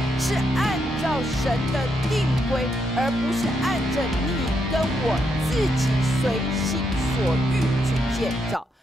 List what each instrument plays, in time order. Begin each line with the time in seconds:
Already playing: fingered electric bass C1, distorted electric guitar C2 C3
0.29 ride
0.63 fingered electric bass D#1, distorted electric guitar D#2 D#3, snare, ride
0.99 ride
1.17 snare
1.33 fingered electric bass C1, distorted electric guitar C2 C3, kick, ride
1.68 ride
2.03 snare, ride
2.38 fingered electric bass A#1, distorted electric guitar A#2 A#3, kick, ride
2.73 ride
3.08 ride
3.43 fingered electric bass C1, distorted electric guitar C2 C3, snare, ride
3.78 ride
4.13 fingered electric bass F1, distorted electric guitar F2 F3, kick, ride
4.47 fingered electric bass G1, distorted electric guitar G2 G3, kick, ride
4.82 fingered electric bass C1, distorted electric guitar C2 C3, snare, ride
5.17 fingered electric bass D#1, distorted electric guitar D#2 D#3, kick, ride
5.52 fingered electric bass C1, distorted electric guitar C2 C3, kick, ride
5.87 ride
6.22 fingered electric bass G1, distorted electric guitar G2 G3, snare
6.58 mid tom
6.75 floor tom
6.92 fingered electric bass C1, distorted electric guitar C2 C3, kick, crash
7.27 ride
7.61 snare, ride
7.96 fingered electric bass A#1, distorted electric guitar A#2 A#3, kick, ride
8.31 ride